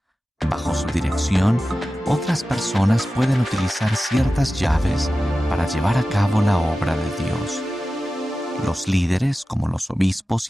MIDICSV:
0, 0, Header, 1, 8, 480
1, 0, Start_track
1, 0, Key_signature, -1, "minor"
1, 0, Tempo, 468750
1, 427, Time_signature, 4, 2, 24, 8
1, 10459, End_track
2, 0, Start_track
2, 0, Title_t, "String section"
2, 0, Program_c, 0, 48
2, 427, Note_on_c, 0, 69, 74
2, 427, Note_on_c, 0, 77, 69
2, 427, Note_on_c, 0, 84, 84
2, 428, Note_on_c, 0, 74, 65
2, 1378, Note_off_c, 0, 74, 0
2, 1387, Note_on_c, 0, 72, 74
2, 2328, Note_off_c, 0, 69, 0
2, 2328, Note_off_c, 0, 84, 0
2, 2338, Note_off_c, 0, 72, 0
2, 2346, Note_on_c, 0, 70, 78
2, 2347, Note_on_c, 0, 74, 67
2, 2347, Note_on_c, 0, 86, 89
2, 3298, Note_off_c, 0, 74, 0
2, 3307, Note_on_c, 0, 79, 75
2, 4229, Note_off_c, 0, 77, 0
2, 4248, Note_off_c, 0, 70, 0
2, 4248, Note_off_c, 0, 86, 0
2, 4258, Note_off_c, 0, 79, 0
2, 4267, Note_on_c, 0, 50, 83
2, 4267, Note_on_c, 0, 62, 74
2, 4268, Note_on_c, 0, 72, 74
2, 4268, Note_on_c, 0, 77, 91
2, 8886, Note_off_c, 0, 50, 0
2, 8886, Note_off_c, 0, 62, 0
2, 8886, Note_off_c, 0, 72, 0
2, 8886, Note_off_c, 0, 77, 0
2, 10459, End_track
3, 0, Start_track
3, 0, Title_t, "Supersaw synth"
3, 0, Program_c, 1, 81
3, 427, Note_on_c, 1, 60, 97
3, 427, Note_on_c, 1, 62, 91
3, 427, Note_on_c, 1, 69, 90
3, 427, Note_on_c, 1, 74, 108
3, 428, Note_on_c, 1, 65, 91
3, 604, Note_off_c, 1, 60, 0
3, 604, Note_off_c, 1, 62, 0
3, 604, Note_off_c, 1, 65, 0
3, 604, Note_off_c, 1, 69, 0
3, 604, Note_off_c, 1, 74, 0
3, 668, Note_on_c, 1, 60, 83
3, 668, Note_on_c, 1, 62, 78
3, 668, Note_on_c, 1, 65, 76
3, 668, Note_on_c, 1, 69, 73
3, 668, Note_on_c, 1, 74, 90
3, 951, Note_off_c, 1, 60, 0
3, 951, Note_off_c, 1, 62, 0
3, 951, Note_off_c, 1, 65, 0
3, 951, Note_off_c, 1, 69, 0
3, 951, Note_off_c, 1, 74, 0
3, 1026, Note_on_c, 1, 69, 79
3, 1027, Note_on_c, 1, 60, 84
3, 1027, Note_on_c, 1, 62, 79
3, 1027, Note_on_c, 1, 65, 80
3, 1027, Note_on_c, 1, 76, 97
3, 1204, Note_off_c, 1, 60, 0
3, 1204, Note_off_c, 1, 62, 0
3, 1204, Note_off_c, 1, 65, 0
3, 1204, Note_off_c, 1, 69, 0
3, 1204, Note_off_c, 1, 76, 0
3, 1387, Note_on_c, 1, 67, 91
3, 1388, Note_on_c, 1, 60, 89
3, 1388, Note_on_c, 1, 65, 78
3, 1719, Note_off_c, 1, 60, 0
3, 1719, Note_off_c, 1, 65, 0
3, 1719, Note_off_c, 1, 67, 0
3, 1747, Note_on_c, 1, 69, 93
3, 1748, Note_on_c, 1, 60, 86
3, 1748, Note_on_c, 1, 65, 77
3, 1924, Note_off_c, 1, 60, 0
3, 1924, Note_off_c, 1, 65, 0
3, 1924, Note_off_c, 1, 69, 0
3, 2107, Note_on_c, 1, 65, 74
3, 2108, Note_on_c, 1, 60, 81
3, 2108, Note_on_c, 1, 69, 89
3, 2319, Note_off_c, 1, 60, 0
3, 2319, Note_off_c, 1, 65, 0
3, 2319, Note_off_c, 1, 69, 0
3, 2347, Note_on_c, 1, 62, 104
3, 2347, Note_on_c, 1, 65, 92
3, 2347, Note_on_c, 1, 70, 114
3, 2524, Note_off_c, 1, 62, 0
3, 2524, Note_off_c, 1, 65, 0
3, 2524, Note_off_c, 1, 70, 0
3, 2587, Note_on_c, 1, 65, 78
3, 2587, Note_on_c, 1, 70, 92
3, 2588, Note_on_c, 1, 62, 86
3, 2870, Note_off_c, 1, 62, 0
3, 2870, Note_off_c, 1, 65, 0
3, 2870, Note_off_c, 1, 70, 0
3, 2947, Note_on_c, 1, 62, 87
3, 2947, Note_on_c, 1, 65, 80
3, 2947, Note_on_c, 1, 72, 97
3, 3124, Note_off_c, 1, 62, 0
3, 3124, Note_off_c, 1, 65, 0
3, 3124, Note_off_c, 1, 72, 0
3, 3307, Note_on_c, 1, 58, 90
3, 3307, Note_on_c, 1, 62, 79
3, 3307, Note_on_c, 1, 65, 80
3, 3307, Note_on_c, 1, 67, 84
3, 3307, Note_on_c, 1, 72, 99
3, 3638, Note_off_c, 1, 58, 0
3, 3638, Note_off_c, 1, 62, 0
3, 3638, Note_off_c, 1, 67, 0
3, 3638, Note_off_c, 1, 72, 0
3, 3639, Note_off_c, 1, 65, 0
3, 3668, Note_on_c, 1, 58, 85
3, 3668, Note_on_c, 1, 62, 80
3, 3668, Note_on_c, 1, 65, 83
3, 3668, Note_on_c, 1, 67, 81
3, 3668, Note_on_c, 1, 74, 98
3, 3845, Note_off_c, 1, 58, 0
3, 3845, Note_off_c, 1, 62, 0
3, 3845, Note_off_c, 1, 65, 0
3, 3845, Note_off_c, 1, 67, 0
3, 3845, Note_off_c, 1, 74, 0
3, 4027, Note_on_c, 1, 65, 73
3, 4027, Note_on_c, 1, 74, 91
3, 4028, Note_on_c, 1, 58, 80
3, 4028, Note_on_c, 1, 62, 73
3, 4028, Note_on_c, 1, 67, 76
3, 4239, Note_off_c, 1, 58, 0
3, 4239, Note_off_c, 1, 62, 0
3, 4239, Note_off_c, 1, 65, 0
3, 4239, Note_off_c, 1, 67, 0
3, 4239, Note_off_c, 1, 74, 0
3, 4268, Note_on_c, 1, 69, 80
3, 4269, Note_on_c, 1, 60, 90
3, 4269, Note_on_c, 1, 62, 81
3, 4269, Note_on_c, 1, 65, 80
3, 4269, Note_on_c, 1, 74, 99
3, 4402, Note_off_c, 1, 60, 0
3, 4402, Note_off_c, 1, 62, 0
3, 4402, Note_off_c, 1, 65, 0
3, 4402, Note_off_c, 1, 69, 0
3, 4402, Note_off_c, 1, 74, 0
3, 4748, Note_on_c, 1, 60, 91
3, 4748, Note_on_c, 1, 62, 81
3, 4748, Note_on_c, 1, 65, 81
3, 4748, Note_on_c, 1, 69, 81
3, 4748, Note_on_c, 1, 74, 95
3, 8886, Note_off_c, 1, 60, 0
3, 8886, Note_off_c, 1, 62, 0
3, 8886, Note_off_c, 1, 65, 0
3, 8886, Note_off_c, 1, 69, 0
3, 8886, Note_off_c, 1, 74, 0
3, 10459, End_track
4, 0, Start_track
4, 0, Title_t, "Grand piano"
4, 0, Program_c, 2, 0
4, 661, Note_on_c, 2, 53, 74
4, 665, Note_on_c, 2, 60, 67
4, 669, Note_on_c, 2, 62, 68
4, 673, Note_on_c, 2, 69, 81
4, 818, Note_off_c, 2, 53, 0
4, 820, Note_off_c, 2, 60, 0
4, 822, Note_off_c, 2, 62, 0
4, 824, Note_off_c, 2, 69, 0
4, 1021, Note_on_c, 2, 53, 79
4, 1025, Note_on_c, 2, 60, 73
4, 1029, Note_on_c, 2, 62, 72
4, 1033, Note_on_c, 2, 69, 85
4, 1120, Note_off_c, 2, 53, 0
4, 1122, Note_off_c, 2, 60, 0
4, 1124, Note_off_c, 2, 62, 0
4, 1126, Note_off_c, 2, 69, 0
4, 1380, Note_on_c, 2, 53, 86
4, 1384, Note_on_c, 2, 57, 81
4, 1388, Note_on_c, 2, 60, 79
4, 1392, Note_on_c, 2, 69, 97
4, 1538, Note_off_c, 2, 53, 0
4, 1540, Note_off_c, 2, 57, 0
4, 1542, Note_off_c, 2, 60, 0
4, 1544, Note_off_c, 2, 69, 0
4, 1740, Note_on_c, 2, 53, 87
4, 1743, Note_on_c, 2, 57, 82
4, 1747, Note_on_c, 2, 60, 82
4, 1752, Note_on_c, 2, 69, 98
4, 2075, Note_off_c, 2, 53, 0
4, 2077, Note_off_c, 2, 57, 0
4, 2079, Note_off_c, 2, 60, 0
4, 2081, Note_off_c, 2, 69, 0
4, 2100, Note_on_c, 2, 53, 90
4, 2104, Note_on_c, 2, 57, 81
4, 2108, Note_on_c, 2, 60, 80
4, 2112, Note_on_c, 2, 69, 99
4, 2200, Note_off_c, 2, 53, 0
4, 2202, Note_off_c, 2, 57, 0
4, 2204, Note_off_c, 2, 60, 0
4, 2206, Note_off_c, 2, 69, 0
4, 2581, Note_on_c, 2, 53, 79
4, 2585, Note_on_c, 2, 58, 69
4, 2589, Note_on_c, 2, 62, 73
4, 2592, Note_on_c, 2, 70, 88
4, 2738, Note_off_c, 2, 53, 0
4, 2740, Note_off_c, 2, 58, 0
4, 2742, Note_off_c, 2, 62, 0
4, 2744, Note_off_c, 2, 70, 0
4, 2941, Note_on_c, 2, 53, 79
4, 2945, Note_on_c, 2, 58, 74
4, 2950, Note_on_c, 2, 62, 72
4, 2953, Note_on_c, 2, 70, 91
4, 3040, Note_off_c, 2, 53, 0
4, 3043, Note_off_c, 2, 58, 0
4, 3045, Note_off_c, 2, 62, 0
4, 3047, Note_off_c, 2, 70, 0
4, 3301, Note_on_c, 2, 53, 87
4, 3305, Note_on_c, 2, 58, 83
4, 3310, Note_on_c, 2, 62, 81
4, 3313, Note_on_c, 2, 67, 97
4, 3458, Note_off_c, 2, 53, 0
4, 3460, Note_off_c, 2, 58, 0
4, 3463, Note_off_c, 2, 62, 0
4, 3464, Note_off_c, 2, 67, 0
4, 3661, Note_on_c, 2, 53, 90
4, 3666, Note_on_c, 2, 58, 83
4, 3670, Note_on_c, 2, 62, 82
4, 3674, Note_on_c, 2, 67, 95
4, 3995, Note_off_c, 2, 53, 0
4, 3998, Note_off_c, 2, 58, 0
4, 4000, Note_off_c, 2, 62, 0
4, 4002, Note_off_c, 2, 67, 0
4, 4022, Note_on_c, 2, 53, 90
4, 4025, Note_on_c, 2, 58, 84
4, 4030, Note_on_c, 2, 62, 84
4, 4034, Note_on_c, 2, 67, 102
4, 4121, Note_off_c, 2, 53, 0
4, 4122, Note_off_c, 2, 58, 0
4, 4125, Note_off_c, 2, 62, 0
4, 4127, Note_off_c, 2, 67, 0
4, 4249, Note_on_c, 2, 53, 83
4, 4261, Note_on_c, 2, 60, 80
4, 4273, Note_on_c, 2, 62, 80
4, 4285, Note_on_c, 2, 69, 96
4, 4391, Note_off_c, 2, 53, 0
4, 4398, Note_off_c, 2, 60, 0
4, 4404, Note_off_c, 2, 62, 0
4, 4411, Note_off_c, 2, 69, 0
4, 4730, Note_on_c, 2, 53, 88
4, 4743, Note_on_c, 2, 60, 80
4, 4755, Note_on_c, 2, 62, 79
4, 4767, Note_on_c, 2, 69, 99
4, 9467, Note_off_c, 2, 53, 0
4, 9479, Note_off_c, 2, 60, 0
4, 9492, Note_off_c, 2, 62, 0
4, 9504, Note_off_c, 2, 69, 0
4, 10459, End_track
5, 0, Start_track
5, 0, Title_t, "Detuned saw bass"
5, 0, Program_c, 3, 39
5, 426, Note_on_c, 3, 38, 98
5, 506, Note_off_c, 3, 38, 0
5, 547, Note_on_c, 3, 38, 89
5, 626, Note_off_c, 3, 38, 0
5, 665, Note_on_c, 3, 38, 86
5, 825, Note_off_c, 3, 38, 0
5, 906, Note_on_c, 3, 38, 78
5, 986, Note_off_c, 3, 38, 0
5, 1025, Note_on_c, 3, 38, 83
5, 1105, Note_off_c, 3, 38, 0
5, 1145, Note_on_c, 3, 38, 89
5, 1305, Note_off_c, 3, 38, 0
5, 1386, Note_on_c, 3, 36, 85
5, 1466, Note_off_c, 3, 36, 0
5, 1626, Note_on_c, 3, 36, 99
5, 1785, Note_off_c, 3, 36, 0
5, 1867, Note_on_c, 3, 36, 84
5, 2026, Note_off_c, 3, 36, 0
5, 2106, Note_on_c, 3, 36, 105
5, 2186, Note_off_c, 3, 36, 0
5, 2346, Note_on_c, 3, 34, 102
5, 2426, Note_off_c, 3, 34, 0
5, 2467, Note_on_c, 3, 34, 91
5, 2547, Note_off_c, 3, 34, 0
5, 2586, Note_on_c, 3, 34, 89
5, 2745, Note_off_c, 3, 34, 0
5, 2826, Note_on_c, 3, 34, 83
5, 2906, Note_off_c, 3, 34, 0
5, 2947, Note_on_c, 3, 34, 88
5, 3027, Note_off_c, 3, 34, 0
5, 3067, Note_on_c, 3, 34, 89
5, 3226, Note_off_c, 3, 34, 0
5, 3307, Note_on_c, 3, 31, 85
5, 3386, Note_off_c, 3, 31, 0
5, 3547, Note_on_c, 3, 31, 97
5, 3706, Note_off_c, 3, 31, 0
5, 3787, Note_on_c, 3, 31, 85
5, 3946, Note_off_c, 3, 31, 0
5, 4028, Note_on_c, 3, 31, 106
5, 4107, Note_off_c, 3, 31, 0
5, 4267, Note_on_c, 3, 38, 100
5, 4401, Note_off_c, 3, 38, 0
5, 4747, Note_on_c, 3, 38, 98
5, 5666, Note_off_c, 3, 38, 0
5, 10459, End_track
6, 0, Start_track
6, 0, Title_t, "Impact"
6, 0, Program_c, 4, 103
6, 4268, Note_on_c, 4, 60, 70
6, 9045, Note_off_c, 4, 60, 0
6, 10459, End_track
7, 0, Start_track
7, 0, Title_t, "Riser"
7, 0, Program_c, 5, 103
7, 427, Note_on_c, 5, 60, 76
7, 4267, Note_off_c, 5, 60, 0
7, 10459, End_track
8, 0, Start_track
8, 0, Title_t, "Drums"
8, 426, Note_on_c, 9, 39, 48
8, 426, Note_on_c, 9, 42, 79
8, 427, Note_on_c, 9, 36, 110
8, 529, Note_off_c, 9, 36, 0
8, 529, Note_off_c, 9, 39, 0
8, 529, Note_off_c, 9, 42, 0
8, 547, Note_on_c, 9, 42, 37
8, 649, Note_off_c, 9, 42, 0
8, 666, Note_on_c, 9, 46, 99
8, 768, Note_off_c, 9, 46, 0
8, 787, Note_on_c, 9, 42, 53
8, 889, Note_off_c, 9, 42, 0
8, 907, Note_on_c, 9, 36, 113
8, 907, Note_on_c, 9, 39, 50
8, 907, Note_on_c, 9, 42, 79
8, 1009, Note_off_c, 9, 36, 0
8, 1009, Note_off_c, 9, 39, 0
8, 1009, Note_off_c, 9, 42, 0
8, 1026, Note_on_c, 9, 42, 35
8, 1129, Note_off_c, 9, 42, 0
8, 1146, Note_on_c, 9, 46, 103
8, 1146, Note_on_c, 9, 76, 74
8, 1249, Note_off_c, 9, 46, 0
8, 1249, Note_off_c, 9, 76, 0
8, 1266, Note_on_c, 9, 42, 56
8, 1369, Note_off_c, 9, 42, 0
8, 1386, Note_on_c, 9, 39, 58
8, 1386, Note_on_c, 9, 42, 79
8, 1387, Note_on_c, 9, 36, 118
8, 1489, Note_off_c, 9, 36, 0
8, 1489, Note_off_c, 9, 39, 0
8, 1489, Note_off_c, 9, 42, 0
8, 1506, Note_on_c, 9, 42, 38
8, 1608, Note_off_c, 9, 42, 0
8, 1626, Note_on_c, 9, 46, 105
8, 1729, Note_off_c, 9, 46, 0
8, 1747, Note_on_c, 9, 42, 55
8, 1747, Note_on_c, 9, 76, 79
8, 1849, Note_off_c, 9, 42, 0
8, 1849, Note_off_c, 9, 76, 0
8, 1867, Note_on_c, 9, 36, 114
8, 1867, Note_on_c, 9, 39, 66
8, 1867, Note_on_c, 9, 42, 80
8, 1969, Note_off_c, 9, 36, 0
8, 1969, Note_off_c, 9, 39, 0
8, 1969, Note_off_c, 9, 42, 0
8, 1987, Note_on_c, 9, 42, 38
8, 2090, Note_off_c, 9, 42, 0
8, 2107, Note_on_c, 9, 46, 104
8, 2210, Note_off_c, 9, 46, 0
8, 2347, Note_on_c, 9, 36, 119
8, 2347, Note_on_c, 9, 39, 73
8, 2347, Note_on_c, 9, 42, 81
8, 2449, Note_off_c, 9, 36, 0
8, 2449, Note_off_c, 9, 39, 0
8, 2449, Note_off_c, 9, 42, 0
8, 2467, Note_on_c, 9, 42, 37
8, 2569, Note_off_c, 9, 42, 0
8, 2587, Note_on_c, 9, 39, 76
8, 2587, Note_on_c, 9, 46, 108
8, 2689, Note_off_c, 9, 39, 0
8, 2689, Note_off_c, 9, 46, 0
8, 2706, Note_on_c, 9, 42, 51
8, 2809, Note_off_c, 9, 42, 0
8, 2826, Note_on_c, 9, 39, 82
8, 2826, Note_on_c, 9, 42, 80
8, 2827, Note_on_c, 9, 36, 120
8, 2929, Note_off_c, 9, 36, 0
8, 2929, Note_off_c, 9, 39, 0
8, 2929, Note_off_c, 9, 42, 0
8, 2947, Note_on_c, 9, 42, 38
8, 3049, Note_off_c, 9, 42, 0
8, 3067, Note_on_c, 9, 39, 84
8, 3067, Note_on_c, 9, 46, 108
8, 3067, Note_on_c, 9, 76, 79
8, 3169, Note_off_c, 9, 39, 0
8, 3169, Note_off_c, 9, 46, 0
8, 3169, Note_off_c, 9, 76, 0
8, 3187, Note_on_c, 9, 42, 55
8, 3289, Note_off_c, 9, 42, 0
8, 3307, Note_on_c, 9, 36, 125
8, 3307, Note_on_c, 9, 39, 90
8, 3307, Note_on_c, 9, 42, 82
8, 3409, Note_off_c, 9, 36, 0
8, 3409, Note_off_c, 9, 39, 0
8, 3409, Note_off_c, 9, 42, 0
8, 3427, Note_on_c, 9, 39, 80
8, 3427, Note_on_c, 9, 42, 37
8, 3529, Note_off_c, 9, 39, 0
8, 3529, Note_off_c, 9, 42, 0
8, 3547, Note_on_c, 9, 39, 101
8, 3547, Note_on_c, 9, 46, 112
8, 3649, Note_off_c, 9, 39, 0
8, 3649, Note_off_c, 9, 46, 0
8, 3667, Note_on_c, 9, 39, 84
8, 3667, Note_on_c, 9, 76, 83
8, 3769, Note_off_c, 9, 39, 0
8, 3769, Note_off_c, 9, 76, 0
8, 3787, Note_on_c, 9, 36, 122
8, 3788, Note_on_c, 9, 39, 98
8, 3788, Note_on_c, 9, 42, 82
8, 3847, Note_off_c, 9, 39, 0
8, 3847, Note_on_c, 9, 39, 89
8, 3889, Note_off_c, 9, 36, 0
8, 3890, Note_off_c, 9, 42, 0
8, 3907, Note_off_c, 9, 39, 0
8, 3907, Note_on_c, 9, 39, 91
8, 3907, Note_on_c, 9, 42, 37
8, 3968, Note_off_c, 9, 39, 0
8, 3968, Note_on_c, 9, 39, 93
8, 4010, Note_off_c, 9, 42, 0
8, 4028, Note_off_c, 9, 39, 0
8, 4028, Note_on_c, 9, 39, 108
8, 4028, Note_on_c, 9, 46, 113
8, 4088, Note_off_c, 9, 39, 0
8, 4088, Note_on_c, 9, 39, 93
8, 4130, Note_off_c, 9, 46, 0
8, 4148, Note_off_c, 9, 39, 0
8, 4148, Note_on_c, 9, 39, 93
8, 4148, Note_on_c, 9, 42, 54
8, 4208, Note_off_c, 9, 39, 0
8, 4208, Note_on_c, 9, 39, 97
8, 4251, Note_off_c, 9, 42, 0
8, 4268, Note_on_c, 9, 36, 112
8, 4268, Note_on_c, 9, 38, 90
8, 4310, Note_off_c, 9, 39, 0
8, 4370, Note_off_c, 9, 36, 0
8, 4370, Note_off_c, 9, 38, 0
8, 4747, Note_on_c, 9, 36, 114
8, 4747, Note_on_c, 9, 49, 84
8, 4850, Note_off_c, 9, 36, 0
8, 4850, Note_off_c, 9, 49, 0
8, 10459, End_track
0, 0, End_of_file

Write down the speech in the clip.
Bajo su dirección, otras personas pueden utilizar ciertas llaves para llevar a cabo la obra de Dios. Los líderes, como los obispos